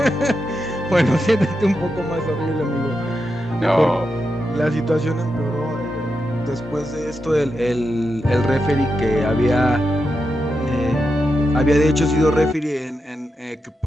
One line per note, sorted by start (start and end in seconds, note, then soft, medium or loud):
0.00 1.72 G1 medium
0.00 0.45 G1 medium
0.00 1.71 G2 medium
0.00 0.45 G2 medium
0.00 2.66 G2 medium
0.00 0.31 D3 soft
0.00 0.45 D3 medium
0.00 0.90 A#3 medium
0.00 0.88 G4 medium
0.00 2.58 G4 medium
0.00 0.89 A#4 medium
0.00 1.06 A#4 medium
0.00 1.77 C5 loud
0.00 0.88 C5 medium
0.00 1.72 A5 loud
0.00 1.78 A5 loud
0.00 1.71 C6 medium
0.04 1.76 C6 loud
0.32 2.02 D3 soft
0.47 0.90 F3 medium
0.47 0.86 A#3 soft
0.47 0.86 G4 soft
0.47 0.86 D5 medium
0.88 1.31 G1 medium
0.88 1.31 G2 medium
0.88 1.33 D#3 medium
0.88 1.74 G3 medium
0.88 1.73 G4 medium
0.88 1.45 G4 medium
0.88 2.59 A#4 medium
1.33 2.63 D3 medium
1.33 1.71 A#3 medium
1.33 1.71 G4 medium
1.33 1.72 D5 medium
1.46 2.65 G4 medium
1.74 2.17 G1 medium
1.74 2.60 A1 medium
1.74 2.17 G2 medium
1.74 2.60 A2 medium
1.74 2.60 G3 medium
1.74 1.98 A#4 medium
1.74 2.63 A#4 medium
1.74 1.96 G5 medium
1.74 1.97 G5 medium
1.74 1.95 A#5 medium
1.74 1.99 A#5 medium
1.96 2.22 A4 medium
1.96 2.19 F5 medium
1.96 2.18 F5 medium
1.96 2.20 A5 medium
1.96 2.18 A5 medium
2.03 2.65 D3 soft
2.17 2.58 G4 soft
2.17 2.58 A#4 soft
2.17 2.43 C5 medium
2.17 2.58 D5 medium
2.17 2.40 A5 medium
2.17 2.38 C6 medium
2.17 2.42 C6 medium
2.32 3.20 A#3 medium
2.39 2.63 A#4 medium
2.39 2.63 G5 medium
2.39 2.62 G5 medium
2.39 2.64 A#5 medium
2.39 2.61 A#5 medium
2.60 7.99 A#1 medium
2.60 3.05 A#1 medium
2.60 7.98 A#2 medium
2.60 5.34 A#2 medium
2.60 3.05 A#2 medium
2.60 5.31 C3 medium
2.60 3.50 A#3 medium
2.60 5.31 F4 medium
2.60 3.06 F4 medium
2.60 3.49 A#4 medium
2.60 3.23 C5 medium
2.60 3.51 F5 medium
2.60 3.23 F5 medium
2.60 3.47 C6 medium
2.60 3.24 C6 medium
2.91 4.71 F3 soft
3.06 3.47 A#3 medium
3.06 3.47 F4 soft
3.06 3.52 G4 medium
3.06 3.47 D5 medium
3.21 4.40 A#3 soft
3.50 3.95 A#1 medium
3.50 3.95 A#2 medium
3.50 5.32 A#3 medium
3.50 4.11 F4 medium
3.50 3.97 F4 medium
3.50 4.43 G4 medium
3.50 3.96 C5 medium
3.50 4.42 D#5 medium
3.50 4.40 D#5 medium
3.50 4.38 G5 medium
3.50 4.43 G5 medium
3.81 7.71 C5 medium
3.96 4.38 A#3 soft
3.96 4.38 F4 soft
3.96 4.40 A#4 medium
3.96 4.42 A#4 medium
3.96 4.38 C5 soft
4.12 6.32 F4 soft
4.40 4.86 A#1 medium
4.40 4.86 A#2 medium
4.40 5.02 A#3 soft
4.40 4.90 F4 medium
4.40 5.17 A#4 medium
4.40 4.89 D5 medium
4.40 4.88 D5 medium
4.40 4.90 F5 medium
4.40 4.85 F5 medium
4.45 5.35 A#4 medium
4.72 5.67 F3 soft
4.87 5.31 A#3 soft
4.87 5.33 D#4 medium
4.87 5.31 F4 soft
4.87 5.32 C5 medium
4.87 5.32 C5 soft
4.87 5.34 C5 medium
4.87 5.32 D#5 medium
4.87 5.35 D#5 medium
5.33 5.82 A#1 medium
5.33 5.82 A#2 medium
5.33 8.27 A#2 medium
5.33 8.03 F3 medium
5.33 7.99 C4 medium
5.33 6.30 D#4 medium
5.33 6.31 C5 medium
5.33 7.72 C5 medium
5.33 6.31 C5 medium
5.33 6.28 D#5 medium
5.33 6.35 D#5 medium
5.38 8.00 F4 medium
5.38 8.00 A#4 medium
5.68 7.60 F3 soft
5.83 6.28 A#3 soft
5.83 6.28 F4 soft
5.83 6.29 C5 soft
6.01 7.28 A#3 soft
6.30 6.79 A#1 medium
6.30 6.79 A#2 soft
6.30 7.27 D4 medium
6.30 6.97 F4 medium
6.30 7.27 A#4 medium
6.30 7.28 A#4 medium
6.30 6.81 D5 medium
6.30 7.29 D5 medium
6.81 7.25 A#3 soft
6.81 7.25 F4 soft
6.81 7.25 D5 soft
6.98 8.28 F4 soft
7.29 7.75 A#1 medium
7.29 7.75 A#2 medium
7.29 7.92 A#3 soft
7.62 8.28 F3 soft
7.78 8.20 A#3 soft
7.78 8.20 F4 soft
7.78 8.21 D5 soft
7.93 8.84 A#3 soft
8.23 8.68 G1 medium
8.23 10.00 G1 medium
8.23 9.99 G2 medium
8.23 8.68 G2 medium
8.23 10.97 G2 medium
8.23 9.56 G2 loud
8.23 9.11 D3 medium
8.23 9.10 G4 loud
8.23 9.11 A#4 medium
8.23 8.67 D5 medium
8.23 8.59 D5 medium
8.23 9.17 G5 loud
8.23 9.11 G5 loud
8.23 8.67 A#5 medium
8.55 10.33 D3 medium
8.69 9.10 A#3 medium
8.69 9.10 G4 medium
8.69 9.11 D5 medium
8.69 10.93 G5 medium
8.85 10.03 A#3 medium
9.14 9.58 G1 medium
9.14 9.57 G2 medium
9.14 9.59 D#3 medium
9.14 10.04 D4 loud
9.14 9.74 G4 medium
9.14 10.04 A4 medium
9.14 10.07 D5 loud
9.14 10.05 D5 loud
9.45 12.53 D6 medium
9.59 10.93 D3 medium
9.59 10.00 A#3 medium
9.59 10.00 G4 medium
9.59 10.00 D5 medium
9.75 10.97 G4 medium
10.04 10.47 G1 medium
10.04 10.93 D#2 medium
10.04 10.47 G2 medium
10.04 10.62 A#3 medium
10.04 10.49 A#3 loud
10.04 10.93 G4 medium
10.04 10.48 A#4 loud
10.04 10.52 A#4 loud
10.34 10.93 D3 medium
10.48 10.89 A#3 medium
10.48 10.93 C4 loud
10.48 10.89 G4 medium
10.48 10.93 C5 medium
10.48 10.95 C5 medium
10.48 10.89 D5 medium
10.64 10.97 A#3 medium
10.92 11.36 D2 medium
10.92 12.53 D2 medium
10.92 11.36 D3 medium
10.92 12.23 D3 loud
10.92 12.53 D3 medium
10.92 11.83 F#3 medium
10.92 11.81 D4 loud
10.92 11.81 F#4 medium
10.92 11.81 D5 loud
10.92 11.83 D5 loud
10.92 11.27 D5 medium
10.92 11.37 F#5 medium
10.92 11.35 A5 medium
11.24 12.53 A3 medium
11.37 11.79 D4 medium
11.37 11.79 A4 medium
11.37 11.79 D5 medium
11.37 11.81 A5 medium
11.82 12.25 D2 medium
11.82 12.25 D3 medium
11.82 12.53 D3 medium
11.82 12.53 F#4 loud
11.82 12.40 A4 medium
11.82 12.53 A4 medium
11.82 12.53 F#5 loud
11.82 12.53 A5 medium
12.29 12.53 D4 medium
12.29 12.53 A4 medium
12.29 12.53 D5 medium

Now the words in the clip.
bueno, siéntete un poco más horrible, amigo. No. la situación empeoró. Eh después de esto, el, el, referee que había, eh, había de hecho sido referee en, eh,